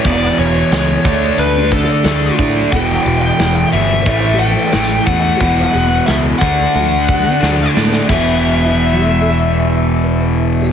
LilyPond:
<<
  \new Staff \with { instrumentName = "Lead electric guitar" } { \time 4/4 \key e \dorian \tempo 4 = 89 d''8 cis''4. b'8 a'4 r8 | g''8. g''8. e''4 g''4 fis''8~ | fis''4 e''8 fis''2 r8 | e''1 | }
  \new Staff \with { instrumentName = "Overdriven electric guitar" } { \clef bass \time 4/4 \key e \dorian <e, b, e>4. <d a d'>4. <d a d'>4 | <e, b, e>4. <e, b, e>8 <a, e a>4. <a, e a>8 | <e, b, e>4. <d a d'>4. <d a d'>4 | <e, b, e>1 | }
  \new Staff \with { instrumentName = "Overdriven electric guitar" } { \clef bass \time 4/4 \key e \dorian <e, b, e>4. <d a d'>2 <d a d'>8 | <e, b, e>2 <a, e a>2 | <e, b, e>4. <d a d'>2 <d a d'>8 | <e, b, e>1 | }
  \new Staff \with { instrumentName = "Picked electric bass" } { \clef bass \time 4/4 \key e \dorian e,,8 e,,8 cis,8 d,8 d,4 d,8 a,8 | e,,8 e,,8 e,,8 g,,8 a,,4 a,,8 e,8 | e,,8 e,,8 cis,8 d,8 d,4 d,8 a,8 | e,,1 | }
  \new DrumStaff \with { instrumentName = "Drums" } \drummode { \time 4/4 <hho bd>8 hho8 <hho sn>8 <hho bd>8 hho8 <hho bd>8 <hho sn>8 <hho bd>8 | <hho bd>8 hho8 <hho sn>8 hho8 <hho bd>8 hho8 <hho sn>8 <hho bd>8 | <hho bd>8 hho8 <hho sn>8 <hho bd>8 hho8 <hho bd>8 sn8 sn16 sn16 | <cymc bd>4 r4 r4 r4 | }
>>